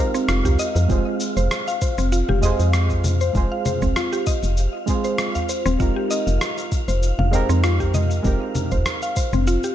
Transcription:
0.00 0.88 G#3 medium
0.00 0.89 C4 medium
0.00 0.92 D#4 medium
0.00 9.74 F4 medium
0.00 0.93 G4 medium
0.00 0.92 A#4 medium
0.00 0.13 C5 medium
0.00 9.74 F5 medium
0.14 0.28 C4 loud
0.14 cabasa soft
0.29 0.42 F1 medium
0.29 0.38 F4 loud
0.29 cross-stick medium
0.29 cabasa soft
0.45 0.57 C2 medium
0.45 0.53 G4 medium
0.45 udu loud
0.45 cabasa soft
0.59 0.90 D#5 loud
0.59 cabasa medium
0.76 0.87 F2 loud
0.76 cabasa soft
0.88 1.03 F1 loud
0.88 2.39 G#3 medium
0.88 2.39 C4 medium
0.88 2.40 F4 medium
0.88 2.40 G#4 medium
0.88 kick loud
0.88 cabasa soft
0.92 2.41 C5 medium
1.20 cabasa medium
1.37 1.49 F1 loud
1.37 1.50 C5 medium
1.37 cabasa soft
1.51 cross-stick medium
1.51 cabasa soft
1.68 1.81 F5 medium
1.68 cabasa soft
1.82 1.97 C5 medium
1.82 kick loud
1.82 cabasa medium
1.98 2.23 F1 medium
1.98 2.12 C4 loud
1.98 cabasa soft
2.12 2.22 F4 loud
2.12 cabasa soft
2.29 2.54 F1 medium
2.29 2.37 G4 medium
2.29 low conga medium
2.41 3.31 G#3 medium
2.41 3.31 C4 medium
2.41 3.32 F4 medium
2.41 3.32 G#4 medium
2.41 3.03 D#5 loud
2.41 udu medium
2.41 cabasa medium
2.45 3.33 C5 medium
2.60 3.31 F2 medium
2.60 cabasa soft
2.73 cross-stick medium
2.73 cabasa soft
2.90 kick medium
2.90 cabasa soft
3.04 low conga medium
3.04 cabasa medium
3.21 3.34 C5 medium
3.21 cabasa soft
3.33 3.48 F1 medium
3.33 4.84 G#3 medium
3.33 4.84 C4 medium
3.33 4.85 F4 medium
3.33 4.85 G#4 medium
3.33 kick loud
3.33 cabasa soft
3.37 4.86 C5 medium
3.52 3.65 F5 medium
3.66 3.81 C5 medium
3.66 low conga medium
3.66 cabasa medium
3.82 3.94 F1 loud
3.82 3.96 C4 medium
3.82 kick medium
3.82 udu medium
3.82 cabasa soft
3.96 4.06 F4 loud
3.96 cross-stick medium
3.96 cabasa soft
4.13 4.21 G4 medium
4.13 cabasa soft
4.27 4.87 D#5 loud
4.27 kick loud
4.27 cabasa medium
4.43 4.68 F1 medium
4.43 cabasa soft
4.57 cabasa soft
4.86 5.75 G#3 medium
4.86 5.76 C4 medium
4.86 5.77 F4 medium
4.86 5.77 G#4 medium
4.86 5.77 C5 medium
4.86 kick medium
4.86 cabasa medium
5.04 5.18 C5 medium
5.04 cabasa soft
5.18 cross-stick medium
5.18 cabasa soft
5.35 5.49 F5 medium
5.35 udu medium
5.35 cabasa soft
5.49 5.64 C5 medium
5.49 cabasa medium
5.66 5.77 D#1 medium
5.66 5.79 C4 loud
5.66 cabasa soft
5.78 5.93 F1 loud
5.78 7.29 G#3 medium
5.78 7.29 C4 medium
5.78 7.30 D#4 medium
5.78 5.89 F4 loud
5.78 7.30 G4 medium
5.78 7.31 A#4 medium
5.78 kick loud
5.78 cabasa soft
5.96 6.04 G4 medium
6.11 6.70 D#5 loud
6.11 cabasa medium
6.27 6.39 F1 loud
6.27 cabasa soft
6.41 cross-stick medium
6.41 cabasa soft
6.58 cabasa soft
6.72 kick loud
6.72 cabasa medium
6.88 7.13 F1 medium
6.88 7.02 C5 medium
6.88 cabasa soft
7.03 cabasa soft
7.19 7.43 F1 medium
7.19 7.32 F5 medium
7.19 low conga medium
7.31 8.20 G#3 medium
7.31 8.21 C4 medium
7.31 8.22 D#4 medium
7.31 8.22 G4 medium
7.31 7.48 C5 medium
7.31 udu medium
7.31 cabasa medium
7.35 8.23 A#4 medium
7.49 8.21 F2 medium
7.49 7.63 C4 loud
7.49 cabasa soft
7.64 7.73 F4 loud
7.64 cross-stick medium
7.64 cabasa soft
7.80 7.88 G4 medium
7.80 kick medium
7.80 cabasa soft
7.94 8.54 D#5 loud
7.94 low conga medium
7.94 cabasa medium
8.11 cabasa soft
8.23 8.38 F1 loud
8.23 9.73 G#3 medium
8.23 9.74 C4 medium
8.23 9.74 D#4 medium
8.23 9.74 G4 medium
8.23 9.74 A#4 medium
8.23 kick loud
8.23 cabasa soft
8.55 low conga medium
8.55 cabasa medium
8.72 8.83 F1 medium
8.72 8.85 C5 medium
8.72 kick medium
8.72 udu medium
8.72 cabasa soft
8.86 cross-stick loud
8.86 cabasa soft
9.02 9.16 F5 medium
9.02 cabasa soft
9.17 9.31 C5 medium
9.17 kick loud
9.17 cabasa medium
9.33 9.58 F1 loud
9.33 9.47 C4 medium
9.33 low conga medium
9.33 cabasa soft
9.47 9.57 F4 loud
9.47 cabasa soft
9.64 9.72 G4 medium
9.64 cabasa soft

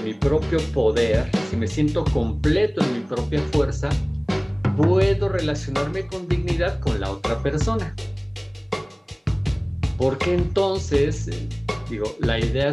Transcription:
0.22 0.97 D2 loud
0.22 kick loud
0.22 closed hi-hat medium
0.41 snare soft
0.58 closed hi-hat medium
0.96 1.26 E2 medium
0.96 closed hi-hat loud
1.14 kick medium
1.14 closed hi-hat medium
1.33 snare loud
1.33 closed hi-hat medium
1.52 1.67 F#2 medium
1.70 2.00 A1 medium
1.70 closed hi-hat medium
1.88 closed hi-hat medium
2.06 2.51 D2 loud
2.06 kick loud
2.06 closed hi-hat medium
2.44 kick medium
2.44 closed hi-hat medium
2.80 snare loud
2.80 closed hi-hat medium
3.17 3.48 D2 medium
3.17 closed hi-hat medium
3.36 snare soft
3.53 3.84 C2 loud
3.53 kick medium
3.53 closed hi-hat medium
3.91 4.21 D2 medium
3.91 kick medium
3.91 closed hi-hat medium
4.29 4.44 G1 medium
4.29 snare medium
4.48 4.62 G1 medium
4.65 4.96 G2 medium
4.65 mid tom medium
4.83 floor tom medium
5.01 6.09 A1 medium
5.01 kick medium
5.01 closed hi-hat medium
5.39 closed hi-hat medium
5.58 closed hi-hat soft
5.75 cross-stick loud
5.75 closed hi-hat medium
5.94 closed hi-hat soft
6.12 muted fingered electric bass stroke soft
6.12 closed hi-hat medium
6.30 6.46 C2 medium
6.30 kick medium
6.30 cross-stick soft
6.30 closed hi-hat soft
6.48 7.10 C2 medium
6.48 kick medium
6.48 closed hi-hat medium
6.67 closed hi-hat soft
6.87 kick medium
6.87 closed hi-hat medium
7.05 closed hi-hat medium
7.24 7.54 C2 medium
7.24 cross-stick loud
7.24 closed hi-hat medium
7.61 8.80 G1 medium
7.61 kick medium
7.61 closed hi-hat medium
7.79 closed hi-hat soft
7.98 closed hi-hat medium
8.17 closed hi-hat soft
8.36 closed hi-hat medium
8.55 closed hi-hat soft
8.72 cross-stick loud
8.72 closed hi-hat medium
8.90 closed hi-hat soft
9.08 muted fingered electric bass stroke soft
9.08 closed hi-hat medium
9.27 9.42 G1 medium
9.27 kick medium
9.27 cross-stick soft
9.27 closed hi-hat soft
9.46 10.06 E1 loud
9.46 kick medium
9.46 closed hi-hat medium
9.83 kick medium
9.83 closed hi-hat medium
10.02 closed hi-hat medium
10.20 10.50 E1 medium
10.20 cross-stick loud
10.20 closed hi-hat medium
10.38 kick medium
10.38 closed hi-hat soft
10.58 cross-stick soft
10.58 closed hi-hat medium
10.75 10.91 E1 medium
10.75 closed hi-hat medium
10.94 12.01 A1 medium
10.94 kick medium
10.94 closed hi-hat medium
11.13 closed hi-hat soft
11.32 closed hi-hat medium
11.51 closed hi-hat soft
11.68 cross-stick medium
11.68 closed hi-hat medium
11.86 closed hi-hat soft
12.05 muted fingered electric bass stroke soft
12.05 closed hi-hat medium
12.23 12.38 C2 medium
12.23 kick medium
12.23 closed hi-hat medium
12.41 12.64 C2 medium
12.41 kick medium
12.41 closed hi-hat medium
12.60 closed hi-hat soft

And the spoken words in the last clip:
mi propio poder, si me siento completo en mi propia fuerza, puedo relacionarme con dignidad con la otra persona. Porque entonces, digo, la idea